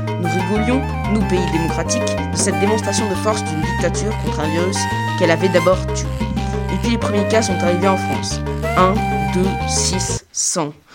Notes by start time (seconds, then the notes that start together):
Already playing: A2 D#4 D#5 D#6
0.07 cowbell, high conga, low agogo, claves
0.23 G4 G5 G6, high conga
0.39 A5, cowbell, high conga, low agogo, claves
0.55 D#2 D#4 D#5 F#5 D#6, cowbell, high conga
0.72 G5, cowbell, high conga, low agogo
0.83 A5
0.88 C4 C5 C6, cowbell, high conga
0.94 G5
1.04 C2 F5, cowbell, high conga, low agogo, claves
1.20 G3 G4 G5 A5, cowbell, high conga, low agogo
1.36 G3 G4 G5 A#5, cowbell
1.53 A5, high conga, low agogo, claves
1.69 A#3 A#4 G5 A#5, cowbell, high conga, low agogo
1.85 G2 C4 C5 D#5 C6, high conga
2.01 cowbell, high conga, low agogo
2.17 F2 G4 G5 G6, high conga, high timbale, low agogo, claves
2.33 G2 A#3 A#4 A#5, cowbell, high conga
2.39 low timbale
2.50 D4 D5 G5 D6, low timbale
2.65 A#5, cowbell, high conga, low agogo, long guiro, claves
2.82 G4 G5 A5 G6, high conga
2.98 cowbell, high conga, low agogo, short guiro, claves
3.14 G2 D4 D5 D6, cowbell, high conga, short guiro
3.30 G5, cowbell, high conga, low agogo, long guiro
3.46 A#3 A#4 A#5, cowbell, high conga
3.62 C2 A#5, cowbell, high conga, low agogo, short guiro, claves
3.78 G3 G4 G5, cowbell, high conga, low agogo, short guiro
3.94 G3 G4 G5, cowbell, high conga, long guiro
4.11 high conga, low agogo, claves
4.27 A#3 A#4 A#5, cowbell, high conga, low agogo, short guiro
4.42 G2 C4 C5 A5 C6, high conga, short guiro
4.58 C6, cowbell, high conga, low agogo, long guiro
4.75 G4 G5 A#5 G6, high conga, low agogo, claves
4.91 A2 A#3 A#4 A#5, cowbell, high conga, short guiro
5.07 D#4 D#5 D#6, short guiro
5.23 A5, cowbell, high conga, low agogo, long guiro, claves
5.40 G4 G5 G6, high conga
5.56 C6, cowbell, high conga, low agogo, short guiro, claves
5.72 C2 D#4 D#5 D#6, cowbell, high conga, short guiro
5.88 cowbell, high conga, low agogo, long guiro
6.04 C4 C5 C6, cowbell, high conga
6.20 C2, cowbell, high conga, low agogo, short guiro, claves
6.36 G3 G4 G5, cowbell, high conga, low agogo, short guiro
6.52 G3 G4 G5, cowbell, high conga, long guiro
6.68 high conga, low agogo, claves
6.84 A#3 A#4 A#5, cowbell, high conga, low agogo, short guiro
7.00 G2 C4 C5 D#5 C6, high conga, short guiro
7.16 cowbell, high conga, low agogo, long guiro
7.32 G4 G5 G6, high conga, low agogo, claves
7.49 G2 A#3 A#4 A#5, cowbell, high conga, short guiro
7.65 D4 D5 D6, high conga, short guiro
7.81 G5, cowbell, high conga, low agogo, long guiro, claves
7.97 G4 G5 G6, high conga
8.12 cowbell, high conga, low agogo, short guiro, claves
8.29 D2 D4 D5 D6, cowbell, high conga, short guiro
8.45 cowbell, high conga, low agogo, long guiro
8.62 A#3 A#4 F5 A#5, cowbell, high conga
8.78 C2, cowbell, high conga, low agogo, short guiro, claves
8.95 G3 G4 G5, cowbell, high conga, low agogo, short guiro
9.11 G3 G4 G5, cowbell, long guiro
9.27 high conga, low agogo, claves
9.44 A#3 A#4 G5 A#5, cowbell, high conga, low agogo, short guiro
9.60 D#2 C4 C5 C6, high conga, short guiro
9.76 cowbell, high conga, low agogo, long guiro
9.92 A#1 G4 G5 G6, high conga, low agogo, claves
10.08 A1 A#3 A#4 A#5, cowbell, high conga, low timbale, short guiro